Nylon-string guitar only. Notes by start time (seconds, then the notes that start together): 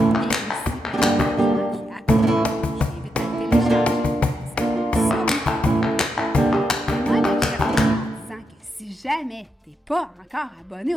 Already playing: A2 E3 A3 C#4 E4
0.13 A3 E4
0.31 muted nylon-string guitar stroke
0.67 muted nylon-string guitar stroke
0.92 D3 G3 A#3 D4 G4
0.97 D3 G3 A#3 D4 G4
1.02 G2 D3 G3 A#3 D4 G4
1.20 G3 A#3 D4 G4
1.37 G2 D3 G3 A#3 D4 G4
1.55 G3 A#3 D4 G4
1.73 muted nylon-string guitar stroke
2.08 A2 E3 A3 C#4 E4
2.18 E3 A3 C#4 E4
2.22 E3 A3 C#4 E4
2.27 A2 E3 A3 C#4 E4
2.45 A3 C#4 E4
2.80 muted nylon-string guitar stroke
3.15 E3 A3 C#4 E4
3.33 A3 C#4 E4
3.51 A#2 D3 A#3 D4 F4
3.60 D3 A#3 D4 F4
3.65 D3 A#3 D4 F4
3.69 A#2 D3 A#3 D4 F4
3.86 A#3 D4 F4
4.23 muted nylon-string guitar stroke
4.58 D3 A#3 D4 F4
4.76 A#3 D4 F4
4.94 A2 E3 A3 C#4 E4
5.11 A3 C#4 E4
5.29 muted nylon-string guitar stroke
5.46 A3 C#4 E4
5.64 A2 E3 A3 C#4 E4
5.82 A3 C#4 E4
6.00 muted nylon-string guitar stroke
6.18 A3 C#4 E4
6.35 G2 D3 G3 A#3 D4 G4
6.53 G3 A#3 D4 G4
6.71 muted nylon-string guitar stroke
6.88 G3 A#3 D4 G4
7.06 G2 D3 G3 A#3 D4 G4
7.24 G3 A#3 D4 G4
7.42 muted nylon-string guitar stroke
7.59 E3 A#3 D4 G4
7.64 A3 C#4 E4
7.68 E3 A3 C#4 E4
7.73 A2 E3 A3 C#4 E4
7.77 E3 A3 C#4 E4